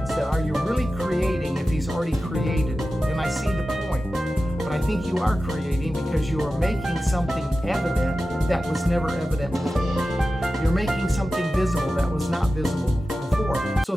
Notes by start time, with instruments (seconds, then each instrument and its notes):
Already playing: fingered electric bass C2
0.09 steel pan E4 G4 A4 E5, cross-stick, closed hi-hat, shaker
0.21 closed hi-hat
0.32 kick, closed hi-hat, shaker
0.44 fingered electric bass G2, shaker
0.54 fingered electric bass C2, steel pan E4 G4 C5 D5, cross-stick, closed hi-hat, shaker
0.65 steel pan E4 G4 C5, closed hi-hat, shaker
0.76 fingered electric bass F2, kick, closed hi-hat, shaker
0.88 shaker
0.99 steel pan F4 A4 C5, cross-stick, closed hi-hat, shaker
1.10 fingered electric bass D2, steel pan F4 A4 C5, closed hi-hat, shaker
1.22 steel pan C5, kick, closed hi-hat, shaker
1.34 fingered electric bass F2
1.43 fingered electric bass F2, steel pan F4 A4 C5, closed hi-hat, shaker
1.56 cross-stick, closed hi-hat, shaker
1.67 kick, closed hi-hat, shaker
1.79 shaker
1.88 steel pan F4 A4 D#5, cross-stick, closed hi-hat, shaker
2.01 closed hi-hat, shaker
2.12 fingered electric bass A1, kick, snare, shaker
2.24 high tom, shaker
2.34 fingered electric bass C2, steel pan F4 A4 C5, mid tom, shaker
2.46 steel pan F4 A4 C5, floor tom, shaker
2.57 fingered electric bass C2, kick, closed hi-hat, shaker
2.69 shaker
2.79 steel pan D#4 G4 C5, cross-stick, closed hi-hat, shaker
2.91 fingered electric bass A#1, steel pan D#4 G4 C5, closed hi-hat, shaker
3.02 steel pan D#5, kick, closed hi-hat, shaker
3.13 fingered electric bass C2, shaker
3.23 fingered electric bass C2, steel pan D#4 G4 C5 F5, closed hi-hat, shaker
3.36 cross-stick, closed hi-hat
3.46 steel pan D#5, kick, closed hi-hat, shaker
3.59 shaker
3.69 steel pan D#4 G4 C5 D#5, cross-stick, closed hi-hat, shaker
3.81 closed hi-hat
3.92 kick, closed hi-hat, shaker
4.04 fingered electric bass G2, shaker
4.13 fingered electric bass D#2, steel pan D#4 G4 C5, cross-stick, closed hi-hat, shaker
4.26 steel pan D#4 G4 C5, closed hi-hat, shaker
4.37 fingered electric bass F2, kick, closed hi-hat, shaker
4.49 shaker
4.58 steel pan C4 F4 A#4, cross-stick, closed hi-hat, shaker
4.71 fingered electric bass D#2, steel pan C4 F4 A#4, closed hi-hat, shaker
4.82 steel pan A#4, kick, closed hi-hat, shaker
4.93 fingered electric bass F2, shaker
5.03 fingered electric bass F2, steel pan C4 F4 A#4, closed hi-hat
5.17 cross-stick, closed hi-hat
5.27 kick, closed hi-hat, shaker
5.39 shaker
5.47 steel pan C4 F4 A#4, cross-stick, closed hi-hat, shaker
5.62 closed hi-hat
5.71 kick, closed hi-hat, shaker
5.83 fingered electric bass C2, shaker
5.94 fingered electric bass D2, steel pan C4 F4 A#4, closed hi-hat, shaker
6.05 steel pan C4 F4 A#4, closed hi-hat, shaker
6.17 fingered electric bass C2, kick, closed hi-hat, shaker
6.29 shaker
6.38 steel pan C4 E4 G4, cross-stick, closed hi-hat, shaker
6.50 fingered electric bass A#1, steel pan C4 E4 G4, closed hi-hat, shaker
6.62 steel pan F5, kick, closed hi-hat, shaker
6.74 fingered electric bass C2, shaker
6.83 fingered electric bass C2, steel pan C4 E4 G4 G5, closed hi-hat, shaker
6.96 cross-stick, closed hi-hat
7.07 kick, closed hi-hat, shaker
7.19 shaker
7.28 steel pan C4 E4 G4 E5, cross-stick, closed hi-hat, shaker
7.41 closed hi-hat
7.52 kick, closed hi-hat, shaker
7.63 fingered electric bass G2, shaker
7.74 fingered electric bass C2, steel pan C4 E4 G4 F5, cross-stick, closed hi-hat, shaker
7.83 steel pan C4 E4 G4 F5, closed hi-hat, shaker
7.89 steel pan F5
7.96 fingered electric bass F2, steel pan F5, kick, closed hi-hat, shaker
8.05 steel pan F5, shaker
8.13 steel pan F5
8.19 steel pan C4 F4 A4 F5, cross-stick, closed hi-hat, shaker
8.27 steel pan C4 F4 A4 F5, closed hi-hat, shaker
8.31 fingered electric bass D#2, steel pan F5
8.41 steel pan F5, kick, closed hi-hat, shaker
8.49 steel pan F5
8.53 fingered electric bass F2, shaker
8.57 steel pan F5
8.63 fingered electric bass F2, steel pan C4 F4 A4 F5, closed hi-hat, shaker
8.71 steel pan F5, cross-stick, closed hi-hat, shaker
8.80 steel pan F5
8.85 steel pan F5, kick, closed hi-hat, shaker
8.93 steel pan F5, shaker
9.01 steel pan F5
9.07 steel pan C4 F4 C5 F5, cross-stick, closed hi-hat, shaker
9.20 closed hi-hat, shaker
9.31 kick, closed hi-hat, shaker
9.42 fingered electric bass C2, shaker
9.52 fingered electric bass F2, steel pan C4 F4 A4, snare, shaker
9.64 steel pan C4 F4 A4, snare
9.75 fingered electric bass F2, steel pan D5, kick, crash, shaker
9.96 steel pan C4 F4 A4 C5, cross-stick, closed hi-hat, shaker
10.08 fingered electric bass C2, steel pan C4 F4 A4, closed hi-hat
10.19 steel pan G5, kick, closed hi-hat, shaker
10.41 steel pan C4 F4 A4 F5, closed hi-hat, shaker
10.54 cross-stick, closed hi-hat
10.65 kick, closed hi-hat, shaker
10.86 fingered electric bass C2, steel pan C4 F4 A4 F5, cross-stick, closed hi-hat, shaker
10.99 closed hi-hat
11.09 fingered electric bass C2, kick, closed hi-hat, shaker
11.31 steel pan C4 F4 A4 D#5, cross-stick, closed hi-hat, shaker
11.44 closed hi-hat
11.54 fingered electric bass A#1, steel pan D5, kick, closed hi-hat, shaker
11.75 steel pan D4 F4 A#4 D5, cross-stick, closed hi-hat, shaker
11.86 fingered electric bass F2, steel pan D4 F4 A#4, closed hi-hat
11.98 kick, closed hi-hat, shaker
12.20 steel pan D4 F4 A#4, closed hi-hat, shaker
12.33 cross-stick, closed hi-hat
12.43 kick, closed hi-hat, shaker
12.64 fingered electric bass F2, steel pan D4 F4 A#4, cross-stick, closed hi-hat, shaker
12.77 closed hi-hat
12.87 fingered electric bass G1, kick, closed hi-hat, shaker
13.10 steel pan D4 F4 A#4, cross-stick, closed hi-hat, shaker
13.22 closed hi-hat
13.32 fingered electric bass C2, steel pan D5, kick, closed hi-hat, shaker
13.53 steel pan C4 E4 G4 C5, cross-stick, closed hi-hat, shaker
13.64 fingered electric bass G2, steel pan C4 E4 G4, closed hi-hat
13.76 steel pan G5, kick, closed hi-hat, shaker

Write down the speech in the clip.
and said, Are you really creating if he's already created it? And I see the point. But I think you are creating because you are making something evident that was never evident before. You're making something visible that was not visible before. So